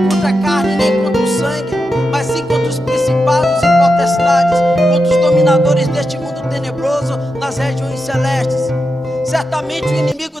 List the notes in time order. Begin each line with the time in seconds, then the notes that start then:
Already playing: G3 D4
0.04 B3
0.10 F4
0.23 G3
0.47 F4
0.64 G4
0.79 A3 C5
1.14 B3 A#4
1.38 C3 E4
1.72 G4
1.92 C3 A#4
2.29 A#4
2.50 C3 A#4
2.87 C5
3.08 C3
3.43 E5
3.63 F3 F5
3.98 A4
4.18 F3 F5
4.52 C5
4.76 F3 D#5
5.11 C5
5.32 D#3
5.65 D3
5.87 C3 E4
6.22 E4
6.43 C3
6.78 E4
7.01 C3
7.35 A#4
7.57 C3
7.91 C5
8.14 C3 C5
8.69 C3
9.05 C5
9.28 C3
9.63 G4
9.83 D3 C5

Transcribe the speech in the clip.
contra a carne nem contra o sangue, mas sim contra os principados e potestades, contra os dominadores deste mundo tenebroso nas regiões celestes. Certamente o inimigo